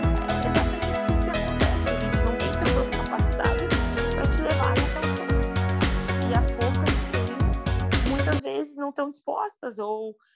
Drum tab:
HH |xxoxxxoxxxoxxxox|xxoxxxoxxxoxxxox|xxoxxxoxxxoxxxox|xxoxxxoxxxoxxxox|
CP |----x-------x---|----x-------x---|----x-------x---|----x-------x---|
SD |----o-------o---|----o-------o---|----o-------o---|----o-------oo-o|
BD |o---o---o---o---|o---o---o-o-o---|o---o---o---o---|o---o---o-o-o---|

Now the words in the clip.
é exatamente isso que acontece. A gente não tem pessoas capacitadas para te levarem até o topo. E as poucas que tem, muitas vezes não estão dispostas ou